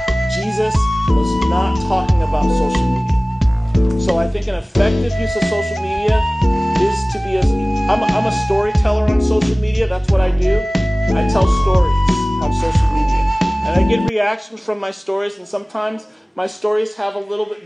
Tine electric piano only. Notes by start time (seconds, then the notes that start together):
1.09 F#3 B3 E4 A4
2.41 F#3 B3 E4 A4
2.50 B4
3.75 F#3 B3 E4 A4
4.75 F#3 B3 E4 A4
6.42 G3 C4 F4 A#4
7.42 G#3 C#4 F#4 A4
7.50 A#4
9.08 B3 C#4 F4 G#4
11.08 F#3 B3 E4 A4
12.07 F#3 B3 E4 F#4
13.74 F#3 G#3 B3 E4